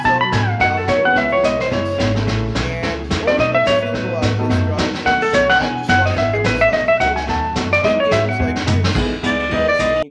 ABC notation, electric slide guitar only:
X:1
M:4/4
L:1/16
Q:"Swing" 1/4=216
K:E
V:1 name="Electric slide guitar"
a2 b2 g2 =f2 ^f2 A2 c2 f2 | e2 c2 d2 =c2 ^c8 | z12 z2 =d2 | d2 e2 c2 B8- B2 |
z8 f2 A2 c2 f2 | g4 f2 d2 e2 G2 B2 e2 | d2 e2 f2 g2 a4 z2 =d2 | d2 c2 e2 f8- f z |
z16 |]